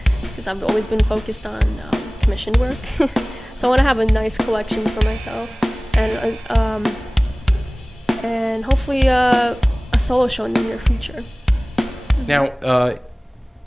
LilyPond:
\new DrumStaff \with { instrumentName = "Drums" } \drummode { \time 4/4 \tempo 4 = 97 <hho bd>16 sn16 hho8 <hho sn>8 <hho bd>16 sn16 hho8 <hho bd>8 <hho sn>8 <hho bd>8 | <hho bd>16 sn16 hho8 <hho sn>8 hho16 sn16 <hho bd>8 <hho bd>8 <hho sn>8 sn16 sn16 | <cymc bd>8 hho8 <hho sn>8 <cymc bd>16 sn16 r8 <hho bd>8 <hho sn>8 <hho bd>8 | <hho bd>8 hho8 <hho sn>8 hho8 <hho bd>8 <hho bd>8 <hho sn>8 <hho bd>8 |
<hho bd>8 hho8 <hho sn>8 <hho bd>8 hho8 <hho bd>8 <hho sn>8 <hho bd>8 | }